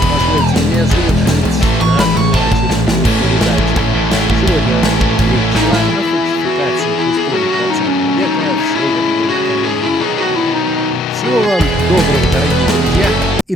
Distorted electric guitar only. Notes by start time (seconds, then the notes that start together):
0.00 E3 G#3 B3
0.17 E3 G#3 B3
0.36 E3 G#3
0.54 E3 G#3
0.72 E3 G#3
0.90 E3 G#3 B3
1.07 E3 G#3
1.25 E3 G#3
1.43 E3 G#3
1.61 A2 E3 A3
1.79 A2 E3
1.97 A2 E3
2.15 A2 E3
2.33 A2 E3 A3
2.51 A2 E3
2.69 A2 E3
2.87 A2 E3
3.04 A2 E3 A3 C#4 E4
3.22 A2 E3 A3 C#4 E4
3.39 A2 E3 A3 C#4 E4
3.57 A2 E3 A3 C#4 E4
3.75 A2 E3 A3 C#4 E4
3.93 A2 E3 A3 C#4 E4
4.11 A2 E3 A3 C#4 E4
4.28 A2 E3 A3 C#4 E4
4.46 A2 E3 A3 C#4 E4
4.64 A2 E3 A3 C#4 E4
4.82 A2 E3 A3 C#4 E4
5.00 A2 E3 A3 C#4 E4
5.17 A2 E3 A3 C#4 E4
5.36 A2 E3 A3 C#4 E4
5.53 A2 E3 A3 C#4 E4
5.71 A2 E3 A3 C#4 E4
5.90 E3 B3 E4 G#4
7.33 F#3 A3 C#4 F#4
8.58 C#3 G#3 C#4 E4
10.00 B2 D#3 F#3 B3 D#4
11.59 E3 G#3 B3 E4
13.02 F#2 C#3 F#3 A3 C#4